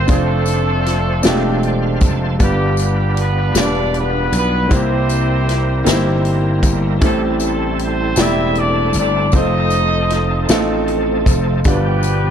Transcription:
Already playing: G3 A#3 C4 F4 B4 C5
0.06 F1 A3 C4 D4 F4 A4 C5, kick, closed hi-hat, tambourine
0.46 closed hi-hat, tambourine
0.86 snare, closed hi-hat
1.23 E1 G#3 C4 D4 F4 G4, snare, closed hi-hat, tambourine
1.29 A3
1.63 D5, closed hi-hat
1.83 F5
2.01 F1 A5, kick, closed hi-hat, tambourine
2.39 G1 G2 G3 B3 D4 F4 G4 B4, kick, closed hi-hat, tambourine
2.77 closed hi-hat, tambourine
2.83 G3 G4
3.17 B3 B4, closed hi-hat
3.54 E1 G3 B3 D4 F4 B4, snare, closed hi-hat, tambourine
3.59 D4 D5
3.94 closed hi-hat
4.00 B3 B4
4.32 B1, closed hi-hat, tambourine
4.36 B3 B4
4.68 C2 C3 G3 A#3 C4 D#4 E4 G4 A#4 C5, kick, closed hi-hat, tambourine
4.73 C4 E4 G4 C5
4.77 E4
5.09 closed hi-hat, tambourine
5.49 snare, closed hi-hat
5.84 G1 A#3 C4 D#4 G4 C5, snare, closed hi-hat, tambourine
5.92 E4
6.25 closed hi-hat
6.63 G1, kick, closed hi-hat, tambourine
6.98 A1 G3 A3 C4 E4 A4, kick, closed hi-hat, tambourine
7.02 A2 A3 C4 E4 G4 A4 C5
7.40 closed hi-hat, tambourine
7.44 A3 A4
7.79 closed hi-hat
7.84 C4 C5
8.16 E1 A3 C4 E4 G4 D5, snare, closed hi-hat, tambourine
8.22 E4 E5
8.55 D4 D5, closed hi-hat
8.93 G1, closed hi-hat, tambourine
8.98 D4 D5
9.32 F1 F3 A3 C4 D#4 F4 A4 C5, kick, closed hi-hat, tambourine
9.37 D#4 D#5
9.70 closed hi-hat, tambourine
10.10 snare, closed hi-hat
10.48 A1 A3 C4 D#4 F4 A4, snare, closed hi-hat, tambourine
10.88 closed hi-hat
11.26 F1, kick, closed hi-hat, tambourine
11.64 G1 G2 B2 F3 G3 B3 D4 F4 G4 B4, kick, closed hi-hat, tambourine
11.68 G4
12.03 closed hi-hat, tambourine

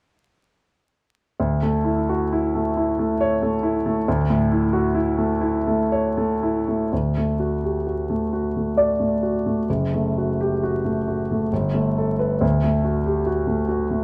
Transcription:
1.40 D2
1.62 A3
1.84 E4
2.09 F#4
2.32 E4
2.55 A3
2.77 E4
2.99 A3
3.21 C#5
3.42 A3
3.63 E4
3.86 A3
4.08 D2
4.30 A2
4.52 E4
4.73 F#4
4.95 E4
5.18 A3
5.41 E4
5.67 A3
5.92 C#5
6.17 A3
6.43 E4
6.68 A3
6.93 D2
7.17 A3
7.40 F#4
7.64 G4
7.87 F#4
8.10 A3
8.33 F#4
8.56 A3
8.77 D5
9.00 A3
9.23 F#4
9.46 A3
9.69 F#1
9.94 A3
10.18 F#4
10.41 G4
10.63 F#4
10.85 A3
11.08 F#4
11.31 A3
11.53 G1
11.74 A3
11.98 A4
12.19 B4
12.41 D2
12.63 A3
12.84 F#4
13.06 G4
13.26 F#4
13.47 A3
13.69 F#4
13.91 A3

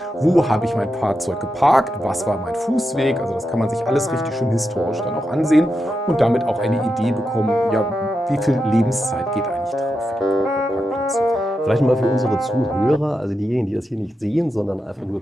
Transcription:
Already playing: G#3
0.14 F2
0.37 G#3
0.60 A#3
0.84 C3
1.08 F2
1.31 G#3
1.54 F2
1.77 G#3
1.99 F2
2.22 G#3
2.46 A#3
2.70 C3
2.94 E2
3.19 A#3
3.42 E2
3.65 A#3
3.86 G3
4.07 E3
4.30 C3
4.53 G#2
4.75 F2
4.99 G#3
5.23 F2
5.45 G#3
5.67 F2
5.89 G#3
6.13 A#3
6.35 F3
6.58 G#2
6.81 C4
7.03 G#2
7.26 C4
7.47 A#3
7.70 G#3
7.91 G3
8.14 F3
8.37 G#2
8.58 C4
8.81 G#2
9.04 C4
9.26 G#3
9.49 F3
9.72 C#3
9.96 A#2
10.20 G2
10.46 C#4
10.69 G2
10.93 C#4
11.14 A#3
11.36 G3
11.58 D#3
11.80 C3
12.02 G#2
12.26 C4
12.48 G#2
12.71 C4
12.92 G#2

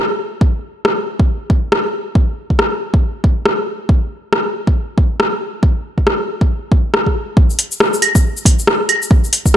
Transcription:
0.41 kick
0.85 cross-stick
1.20 kick
1.50 kick
1.72 cross-stick
2.15 kick
2.50 kick
2.59 cross-stick
2.94 kick
3.24 kick
3.46 cross-stick
3.89 kick
4.33 cross-stick
4.67 kick
4.98 kick
5.20 cross-stick
5.63 kick
5.98 kick
6.07 cross-stick
6.41 kick
6.72 kick
6.94 cross-stick
7.06 kick
7.37 kick
7.50 shaker
7.59 open hi-hat
7.72 shaker
7.80 cross-stick
7.94 shaker
8.02 open hi-hat, claves
8.15 kick, shaker
8.37 shaker
8.45 kick, open hi-hat
8.59 shaker
8.67 cross-stick
8.89 open hi-hat, claves
9.02 shaker
9.11 kick
9.24 shaker
9.33 open hi-hat
9.46 kick, shaker

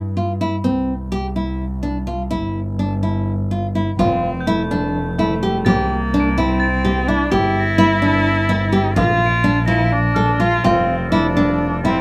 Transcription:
Already playing: G2
0.17 F4
0.41 E4
0.64 C2 C4
1.12 G4
1.36 E4
1.83 D4
2.07 F4
2.30 G1 E4
2.79 D4
3.03 E4
3.51 F4
3.75 E4
3.99 F1 C4 F4, frame drum
4.41 G6
4.46 A3 E4
4.71 D4, frame drum
4.95 frame drum
5.17 A3 E4, frame drum
5.42 G4, frame drum
5.65 C2 A#3 G4 A6, frame drum
6.14 D4
6.20 D7
6.37 C4 E4, frame drum
6.60 A6, frame drum
6.85 G4, frame drum
7.08 D4 E4, frame drum
7.31 G1 E4 G4, frame drum
7.60 A#6
7.78 E4
8.02 D4 A6, frame drum
8.49 E4, frame drum
8.72 G4, frame drum
8.96 A#1 F4, frame drum
9.26 D7
9.44 D4
9.66 E4 F4 A#6, frame drum
9.92 D4, frame drum
10.14 A4 F6, frame drum
10.40 F4
10.64 F1 F3 C4 F4 G4 A4, frame drum
11.11 D4 E4
11.37 D4, frame drum
11.61 frame drum
11.83 C4 E4, frame drum

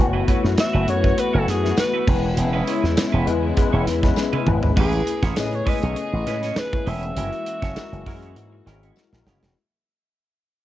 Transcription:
Already playing: F#1 E3 A3 B3 E4 F#4
0.00 F#4 B4
0.13 A3 E4 F#4 B4
0.27 A3 B3 E4 F#4 B4 C#5, kick, closed hi-hat
0.43 F#2, muted clean electric guitar stroke, snare
0.57 E5, muted clean electric guitar stroke, snare, closed hi-hat, tambourine
0.73 F#1 A3 E4 F#4 B4
0.87 F#2 A3 B3 E4 F#4 B4 C#5, muted clean electric guitar stroke, closed hi-hat
1.03 muted clean electric guitar stroke, kick
1.17 A3 B3 E4 F#4 B4, muted clean electric guitar stroke, closed hi-hat
1.33 F#1 A3 E4 F#4 A4 C#5
1.47 F#2 G#4, muted clean electric guitar stroke, snare, closed hi-hat
1.63 A3 B3 E4 F#4 B4, muted clean electric guitar stroke, snare
1.77 B4, muted clean electric guitar stroke, snare, closed hi-hat, tambourine
1.94 A3 E4 F#4 B4
2.07 E1 C#3 F#3 G#3 B3 C#4 E4 B4, muted clean electric guitar stroke, kick, crash
2.14 G#3
2.23 muted clean electric guitar stroke
2.34 E1 F#4, muted clean electric guitar stroke, closed hi-hat
2.39 E4
2.53 G#3 C#4 E4 B4
2.67 G#3 B3 C#4 E4 B4 C#5, closed hi-hat
2.83 E2, muted clean electric guitar stroke, snare
2.96 muted clean electric guitar stroke, snare, closed hi-hat, tambourine
3.12 E1 G#3 C#4 E4 B4
3.26 E2 G#3 B3 C#4 E4 B4, muted clean electric guitar stroke, closed hi-hat
3.43 muted clean electric guitar stroke
3.56 G#3 B3 C#4 E4 B4, muted clean electric guitar stroke, kick, closed hi-hat
3.73 E1 G#3 C#4 E4 C#5
3.87 E2, muted clean electric guitar stroke, snare, closed hi-hat
4.03 G#3 B3 C#4 E4 B4, muted clean electric guitar stroke, kick, snare
4.16 muted clean electric guitar stroke, snare, tambourine
4.33 G#3 C#4 E4 B4, high tom
4.46 G#1 G#3 B3 C#4 E4 B4, mid tom
4.63 muted clean electric guitar stroke, floor tom
4.76 A1 C#3 G#3 A3 B3 C#4 E4 G#4 B4, kick, crash
4.92 muted clean electric guitar stroke, closed hi-hat
5.06 muted clean electric guitar stroke, closed hi-hat
5.22 A1 G#3 C#4 E4 C#5, kick, snare, closed hi-hat
5.36 A2 A3 C#4 E4 G#4 B4 D#5, muted clean electric guitar stroke, snare, closed hi-hat, tambourine
5.52 C#5, muted clean electric guitar stroke, closed hi-hat
5.66 G#3 A3 C#4 E4 G#4 B4 D#5, kick, open hi-hat
5.82 B1 G#3 C#4 E4 C#5, closed hi-hat
5.96 muted clean electric guitar stroke, closed hi-hat
6.12 A1, muted clean electric guitar stroke
6.26 A2 G#3 A3 C#4 E4 G#4 B4, snare, closed hi-hat
6.43 G#3 C#4 E4 C#5, snare, closed hi-hat
6.56 B4, muted clean electric guitar stroke, snare, closed hi-hat, tambourine
6.72 A3 C#4 E4 G#4 C#5, muted clean electric guitar stroke, kick, closed hi-hat
6.86 E1 G#3 C#4 E4 B4 E5, open hi-hat
7.03 muted clean electric guitar stroke, closed hi-hat
7.16 F#1 E3 G#3 A#3 C#4 E4 F#4 A#4, closed hi-hat
7.33 muted clean electric guitar stroke, closed hi-hat
7.46 muted clean electric guitar stroke, closed hi-hat
7.62 F#1 G#3 C#4 E4 C#5, kick, snare, closed hi-hat
7.75 G#3 C#4 E4 F#4 A#4, muted clean electric guitar stroke, snare, closed hi-hat, tambourine
7.92 F#1, muted clean electric guitar stroke, closed hi-hat
8.06 F#2 G#3 C#4 E4 F#4 A#4, kick, open hi-hat
8.23 G#3 C#4 E4 C#5, closed hi-hat
8.36 G#2, muted clean electric guitar stroke, closed hi-hat
8.53 muted clean electric guitar stroke
8.66 G#1 G#3 C#4 E4 F#4 A#4, snare, closed hi-hat
8.83 G#3 C#4 E4 C#5, closed hi-hat
8.96 muted clean electric guitar stroke, snare, tambourine
9.12 A#1 G#3 C#4 E4 F#4 A#4, muted clean electric guitar stroke, snare
9.26 F#1 G#3 C#4 E4 A#4, snare
9.42 E1, muted clean electric guitar stroke, snare

